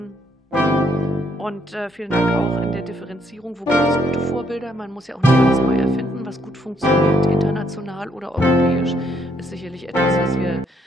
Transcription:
0, 0, Header, 1, 6, 480
1, 0, Start_track
1, 0, Tempo, 785340
1, 1288, Time_signature, 4, 2, 24, 8
1, 6504, End_track
2, 0, Start_track
2, 0, Title_t, "Trumpet section"
2, 0, Program_c, 0, 61
2, 330, Note_on_c, 0, 67, 88
2, 504, Note_off_c, 0, 67, 0
2, 1287, Note_on_c, 0, 70, 88
2, 1462, Note_off_c, 0, 70, 0
2, 2259, Note_on_c, 0, 70, 96
2, 2427, Note_off_c, 0, 70, 0
2, 3202, Note_on_c, 0, 67, 98
2, 3378, Note_off_c, 0, 67, 0
2, 4170, Note_on_c, 0, 67, 91
2, 4341, Note_off_c, 0, 67, 0
2, 5133, Note_on_c, 0, 69, 89
2, 5302, Note_off_c, 0, 69, 0
2, 6082, Note_on_c, 0, 69, 94
2, 6256, Note_off_c, 0, 69, 0
2, 6504, End_track
3, 0, Start_track
3, 0, Title_t, "French horn section"
3, 0, Program_c, 1, 60
3, 322, Note_on_c, 1, 60, 88
3, 500, Note_off_c, 1, 60, 0
3, 1290, Note_on_c, 1, 62, 77
3, 1464, Note_off_c, 1, 62, 0
3, 2239, Note_on_c, 1, 62, 99
3, 2416, Note_off_c, 1, 62, 0
3, 3206, Note_on_c, 1, 60, 86
3, 3380, Note_off_c, 1, 60, 0
3, 4169, Note_on_c, 1, 60, 100
3, 4341, Note_off_c, 1, 60, 0
3, 5129, Note_on_c, 1, 60, 82
3, 5300, Note_off_c, 1, 60, 0
3, 6074, Note_on_c, 1, 60, 91
3, 6252, Note_off_c, 1, 60, 0
3, 6504, End_track
4, 0, Start_track
4, 0, Title_t, "Trombone section"
4, 0, Program_c, 2, 61
4, 323, Note_on_c, 2, 52, 85
4, 500, Note_off_c, 2, 52, 0
4, 1286, Note_on_c, 2, 53, 85
4, 1462, Note_off_c, 2, 53, 0
4, 2246, Note_on_c, 2, 53, 93
4, 2420, Note_off_c, 2, 53, 0
4, 3208, Note_on_c, 2, 52, 91
4, 3381, Note_off_c, 2, 52, 0
4, 4170, Note_on_c, 2, 52, 92
4, 4342, Note_off_c, 2, 52, 0
4, 5131, Note_on_c, 2, 53, 88
4, 5301, Note_off_c, 2, 53, 0
4, 6080, Note_on_c, 2, 53, 96
4, 6256, Note_off_c, 2, 53, 0
4, 6504, End_track
5, 0, Start_track
5, 0, Title_t, "Timpani"
5, 0, Program_c, 3, 47
5, 3201, Note_on_c, 3, 48, 114
5, 3900, Note_off_c, 3, 48, 0
5, 5117, Note_on_c, 3, 41, 117
5, 5813, Note_off_c, 3, 41, 0
5, 6504, End_track
6, 0, Start_track
6, 0, Title_t, "Tuba"
6, 0, Program_c, 4, 58
6, 323, Note_on_c, 4, 31, 87
6, 727, Note_off_c, 4, 31, 0
6, 1287, Note_on_c, 4, 34, 102
6, 1689, Note_off_c, 4, 34, 0
6, 2250, Note_on_c, 4, 29, 94
6, 2647, Note_off_c, 4, 29, 0
6, 3209, Note_on_c, 4, 36, 104
6, 3608, Note_off_c, 4, 36, 0
6, 4169, Note_on_c, 4, 31, 108
6, 4565, Note_off_c, 4, 31, 0
6, 5127, Note_on_c, 4, 41, 94
6, 5523, Note_off_c, 4, 41, 0
6, 6080, Note_on_c, 4, 36, 90
6, 6481, Note_off_c, 4, 36, 0
6, 6504, End_track
0, 0, End_of_file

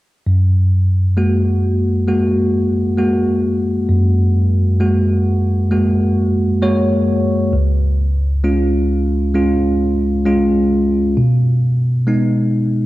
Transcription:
0, 0, Header, 1, 2, 480
1, 0, Start_track
1, 0, Key_signature, 6, "major"
1, 0, Tempo, 909091
1, 137, Time_signature, 4, 2, 24, 8
1, 6787, End_track
2, 0, Start_track
2, 0, Title_t, "Tine electric piano"
2, 0, Program_c, 0, 4
2, 138, Note_on_c, 0, 42, 41
2, 227, Control_c, 0, 64, 127
2, 617, Note_on_c, 0, 56, 31
2, 620, Note_on_c, 0, 58, 30
2, 621, Note_on_c, 0, 66, 36
2, 1083, Note_off_c, 0, 56, 0
2, 1084, Note_off_c, 0, 58, 0
2, 1085, Note_off_c, 0, 66, 0
2, 1097, Note_on_c, 0, 56, 32
2, 1099, Note_on_c, 0, 58, 31
2, 1100, Note_on_c, 0, 66, 36
2, 1563, Note_off_c, 0, 56, 0
2, 1564, Note_off_c, 0, 58, 0
2, 1565, Note_off_c, 0, 66, 0
2, 1573, Note_on_c, 0, 56, 33
2, 1575, Note_on_c, 0, 58, 32
2, 1577, Note_on_c, 0, 66, 37
2, 2037, Note_off_c, 0, 42, 0
2, 2041, Note_off_c, 0, 56, 0
2, 2042, Note_off_c, 0, 58, 0
2, 2043, Note_off_c, 0, 66, 0
2, 2054, Note_on_c, 0, 42, 41
2, 2536, Note_on_c, 0, 56, 34
2, 2536, Note_on_c, 0, 58, 30
2, 2538, Note_on_c, 0, 66, 36
2, 3002, Note_off_c, 0, 56, 0
2, 3002, Note_off_c, 0, 58, 0
2, 3003, Note_off_c, 0, 66, 0
2, 3015, Note_on_c, 0, 56, 36
2, 3015, Note_on_c, 0, 58, 30
2, 3018, Note_on_c, 0, 66, 36
2, 3482, Note_off_c, 0, 56, 0
2, 3482, Note_off_c, 0, 58, 0
2, 3483, Note_off_c, 0, 66, 0
2, 3495, Note_on_c, 0, 56, 34
2, 3497, Note_on_c, 0, 58, 33
2, 3498, Note_on_c, 0, 73, 52
2, 3500, Note_on_c, 0, 66, 38
2, 3955, Note_off_c, 0, 42, 0
2, 3957, Note_off_c, 0, 73, 0
2, 3962, Note_off_c, 0, 56, 0
2, 3963, Note_off_c, 0, 58, 0
2, 3964, Note_off_c, 0, 66, 0
2, 3976, Note_on_c, 0, 37, 45
2, 3985, Control_c, 0, 64, 0
2, 4072, Control_c, 0, 64, 127
2, 4456, Note_on_c, 0, 56, 35
2, 4457, Note_on_c, 0, 61, 33
2, 4459, Note_on_c, 0, 65, 38
2, 4922, Note_off_c, 0, 56, 0
2, 4923, Note_off_c, 0, 61, 0
2, 4924, Note_off_c, 0, 65, 0
2, 4935, Note_on_c, 0, 56, 36
2, 4937, Note_on_c, 0, 61, 34
2, 4939, Note_on_c, 0, 65, 40
2, 5402, Note_off_c, 0, 56, 0
2, 5403, Note_off_c, 0, 61, 0
2, 5404, Note_off_c, 0, 65, 0
2, 5414, Note_on_c, 0, 56, 38
2, 5416, Note_on_c, 0, 61, 33
2, 5419, Note_on_c, 0, 65, 41
2, 5875, Note_off_c, 0, 37, 0
2, 5881, Note_off_c, 0, 56, 0
2, 5882, Note_off_c, 0, 61, 0
2, 5884, Note_off_c, 0, 65, 0
2, 5898, Note_on_c, 0, 47, 44
2, 5903, Control_c, 0, 64, 0
2, 5987, Control_c, 0, 64, 127
2, 6373, Note_on_c, 0, 56, 35
2, 6375, Note_on_c, 0, 59, 33
2, 6377, Note_on_c, 0, 63, 38
2, 6787, Note_off_c, 0, 47, 0
2, 6787, Note_off_c, 0, 56, 0
2, 6787, Note_off_c, 0, 59, 0
2, 6787, Note_off_c, 0, 63, 0
2, 6787, End_track
0, 0, End_of_file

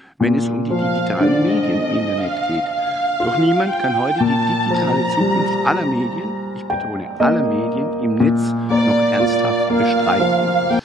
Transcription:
0, 0, Header, 1, 3, 480
1, 0, Start_track
1, 0, Key_signature, -2, "major"
1, 0, Tempo, 1000000
1, 95, Time_signature, 4, 2, 24, 8
1, 5181, End_track
2, 0, Start_track
2, 0, Title_t, "Violin section"
2, 0, Program_c, 0, 48
2, 346, Note_on_c, 0, 77, 56
2, 564, Note_off_c, 0, 77, 0
2, 585, Note_on_c, 0, 74, 50
2, 700, Note_off_c, 0, 74, 0
2, 709, Note_on_c, 0, 75, 53
2, 1062, Note_off_c, 0, 75, 0
2, 1065, Note_on_c, 0, 77, 58
2, 1296, Note_off_c, 0, 77, 0
2, 1301, Note_on_c, 0, 77, 66
2, 1759, Note_off_c, 0, 77, 0
2, 1782, Note_on_c, 0, 79, 62
2, 2018, Note_off_c, 0, 79, 0
2, 2022, Note_on_c, 0, 81, 74
2, 2259, Note_off_c, 0, 81, 0
2, 2267, Note_on_c, 0, 82, 71
2, 2981, Note_off_c, 0, 82, 0
2, 4182, Note_on_c, 0, 74, 69
2, 4639, Note_off_c, 0, 74, 0
2, 4664, Note_on_c, 0, 77, 75
2, 5139, Note_off_c, 0, 77, 0
2, 5144, Note_on_c, 0, 79, 82
2, 5181, Note_off_c, 0, 79, 0
2, 5181, End_track
3, 0, Start_track
3, 0, Title_t, "Grand piano"
3, 0, Program_c, 1, 0
3, 97, Note_on_c, 1, 46, 44
3, 198, Control_c, 1, 64, 127
3, 338, Note_on_c, 1, 53, 34
3, 577, Note_on_c, 1, 50, 33
3, 1277, Note_off_c, 1, 53, 0
3, 1517, Note_off_c, 1, 50, 0
3, 1536, Note_on_c, 1, 65, 39
3, 1997, Note_off_c, 1, 46, 0
3, 2001, Note_off_c, 1, 65, 0
3, 2017, Note_on_c, 1, 46, 46
3, 2022, Control_c, 1, 64, 0
3, 2098, Control_c, 1, 64, 127
3, 2257, Note_on_c, 1, 53, 37
3, 2495, Note_on_c, 1, 55, 37
3, 3197, Note_off_c, 1, 53, 0
3, 3215, Note_on_c, 1, 79, 47
3, 3436, Note_off_c, 1, 55, 0
3, 3438, Note_off_c, 1, 79, 0
3, 3456, Note_on_c, 1, 58, 43
3, 3456, Note_on_c, 1, 75, 52
3, 3916, Note_off_c, 1, 75, 0
3, 3917, Note_off_c, 1, 46, 0
3, 3921, Note_off_c, 1, 58, 0
3, 3936, Note_on_c, 1, 46, 48
3, 3941, Control_c, 1, 64, 0
3, 4028, Control_c, 1, 64, 127
3, 4175, Note_on_c, 1, 58, 42
3, 4416, Note_on_c, 1, 65, 45
3, 4647, Note_off_c, 1, 58, 0
3, 4654, Note_on_c, 1, 58, 43
3, 4894, Note_on_c, 1, 53, 41
3, 5127, Note_off_c, 1, 58, 0
3, 5135, Note_on_c, 1, 58, 37
3, 5181, Note_off_c, 1, 46, 0
3, 5181, Note_off_c, 1, 53, 0
3, 5181, Note_off_c, 1, 58, 0
3, 5181, Note_off_c, 1, 65, 0
3, 5181, End_track
0, 0, End_of_file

